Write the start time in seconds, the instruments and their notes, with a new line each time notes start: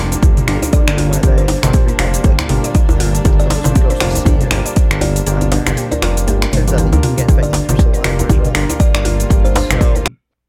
Already playing: analog synth bass F1, string section D3 G3 A#3 D4, tine electric piano A#3 D4 F4 G4 A#4
0.12 closed hi-hat, djembe tone, cabasa
0.22 analog synth bass G1, synth pluck G4, kick, closed hi-hat, djembe bass, cabasa
0.37 closed hi-hat, mid tom, cabasa
0.47 analog synth bass G1, tine electric piano A#3 D4 F4 G4 A#4, synth pluck D4, finger snap, open hi-hat
0.62 synth pluck D5, closed hi-hat, djembe tone, cabasa
0.73 kalimba D5, synth pluck D5, kick, closed hi-hat, cabasa
0.87 analog synth bass G1, tine electric piano A#3 D4 F4 G4 A#4, kalimba D5, finger snap, cabasa
0.98 synth pluck F4, open hi-hat, djembe tone
1.13 closed hi-hat, cabasa
1.23 analog synth bass G1, tine electric piano A#3 D4 F4 G4 A#4, synth pluck G4, kick, closed hi-hat, cabasa
1.38 kalimba C5, closed hi-hat, cabasa
1.48 synth pluck D4, open hi-hat, djembe slap, djembe tone
1.63 analog synth bass G1, tine electric piano A#3 D4 F4 G4 C5, finger snap, closed hi-hat, mid tom, djembe slap, cabasa
1.73 synth pluck G4, kick, open hi-hat, cabasa
1.88 synth pluck A#4, closed hi-hat, djembe tone, cabasa
1.99 analog synth bass F1, tine electric piano A#3 D4 F4 G4 A#4, synth pluck F4, finger snap, open hi-hat, djembe slap
2.14 closed hi-hat, cabasa
2.24 analog synth bass G1, synth pluck G4, kick, closed hi-hat, cabasa
2.39 finger snap, closed hi-hat, djembe tone, cabasa
2.49 analog synth bass G1, tine electric piano A#3 D4 F4 G4 A#4, synth pluck D4, mid tom, open hi-hat
2.64 synth pluck D5, closed hi-hat, cabasa
2.74 synth pluck D5, kick, closed hi-hat, djembe tone, cabasa
2.89 analog synth bass G1, tine electric piano A#3 D4 F4 G4 A#4, djembe slap, djembe bass, cabasa
3.00 synth pluck F4, open hi-hat
3.15 closed hi-hat, cabasa
3.25 analog synth bass G1, tine electric piano A#3 D4 F4 G4 A#4, synth pluck G4, kick, closed hi-hat, djembe tone, cabasa
3.40 kalimba D5, closed hi-hat, cabasa
3.50 synth pluck D4, open hi-hat, djembe slap
3.64 analog synth bass G1, tine electric piano A#3 D4 F4 G4 C5, closed hi-hat, mid tom, djembe slap, djembe tone, cabasa
3.75 synth pluck G4, kick, closed hi-hat, cabasa
3.90 synth pluck A#4, kalimba C5, closed hi-hat, cabasa
4.00 analog synth bass F1, tine electric piano A#3 D4 F4 G4 A#4, synth pluck F4, finger snap, open hi-hat, djembe slap
4.15 closed hi-hat, djembe tone, cabasa
4.25 analog synth bass G1, synth pluck G4, kick, closed hi-hat, djembe bass, cabasa
4.41 closed hi-hat, mid tom, cabasa
4.51 analog synth bass G1, tine electric piano A#3 D4 F4 G4 A#4, synth pluck D4, finger snap, open hi-hat, djembe tone
4.65 synth pluck D5, closed hi-hat, cabasa
4.76 synth pluck D5, kick, closed hi-hat, cabasa
4.91 analog synth bass G1, tine electric piano A#3 D4 F4 G4 A#4, finger snap, cabasa
5.01 synth pluck F4, kalimba D5, open hi-hat, djembe tone
5.16 closed hi-hat, cabasa
5.27 analog synth bass G1, tine electric piano A#3 D4 F4 G4 A#4, synth pluck G4, closed hi-hat, cabasa
5.41 closed hi-hat, djembe tone, cabasa
5.52 synth pluck D4, open hi-hat, djembe slap
5.66 analog synth bass G1, tine electric piano A#3 D4 F4 G4 C5, finger snap, closed hi-hat, mid tom, djembe slap, cabasa
5.77 synth pluck G4, open hi-hat, cabasa
5.91 synth pluck A#4, kalimba D5, closed hi-hat, djembe tone, cabasa
6.02 analog synth bass F1, tine electric piano A#3 D4 F4 G4 A#4, synth pluck F4, finger snap, open hi-hat, djembe slap
6.17 closed hi-hat, cabasa
6.27 analog synth bass G1, synth pluck G4, closed hi-hat, high tom, djembe tone, cabasa
6.42 finger snap, closed hi-hat, high tom, cabasa
6.53 analog synth bass G1, synth pluck C5, mid tom, open hi-hat, high tom
6.68 tine electric piano A#3 D4 F4 G4 A#4, closed hi-hat, mid tom, cabasa
6.78 synth pluck G4, closed hi-hat, mid tom, djembe tone, cabasa
6.92 analog synth bass D2, tine electric piano A#3 D4 F4 G4 A#4, closed hi-hat, djembe slap, djembe bass, cabasa
7.03 synth pluck F4, mid tom, open hi-hat
7.18 closed hi-hat, mid tom, djembe tone, cabasa
7.29 analog synth bass G1, string section D3 G3 A#3 F4, tine electric piano A#3 D4 F4 G4 A#4, synth pluck G4, kick, closed hi-hat, djembe tone, cabasa
7.43 kalimba D5, closed hi-hat, cabasa
7.53 synth pluck D4, open hi-hat, djembe slap
7.69 analog synth bass G1, tine electric piano A#3 D4 F4 G4 C5, closed hi-hat, mid tom, djembe slap, cabasa
7.79 synth pluck G4, kick, closed hi-hat, djembe tone, cabasa
7.94 synth pluck A#4, closed hi-hat, cabasa
8.04 analog synth bass F1, tine electric piano A#3 D4 F4 G4 A#4, synth pluck F4, finger snap, open hi-hat, djembe slap
8.19 closed hi-hat, djembe tone, cabasa
8.29 analog synth bass G1, synth pluck G4, kick, closed hi-hat, djembe bass, cabasa
8.45 closed hi-hat, mid tom, cabasa
8.55 analog synth bass G1, tine electric piano A#3 D4 F4 G4 A#4, synth pluck D4, finger snap, open hi-hat
8.69 synth pluck D5, closed hi-hat, djembe tone, cabasa
8.80 synth pluck D5, kalimba D5, kick, closed hi-hat, cabasa
8.94 analog synth bass G1, tine electric piano A#3 D4 F4 G4 A#4, kalimba D5, finger snap, cabasa
9.05 synth pluck F4, open hi-hat, djembe tone
9.20 closed hi-hat, cabasa
9.30 analog synth bass G1, tine electric piano A#3 D4 F4 G4 A#4, synth pluck G4, kick, closed hi-hat, cabasa
9.45 kalimba C5, closed hi-hat, cabasa
9.55 synth pluck D4, open hi-hat, djembe slap, djembe tone
9.70 analog synth bass G1, tine electric piano A#3 D4 F4 G4 C5, finger snap, closed hi-hat, mid tom, djembe slap, cabasa
9.81 synth pluck G4, kick, open hi-hat, cabasa
9.95 synth pluck A#4, closed hi-hat, djembe tone, cabasa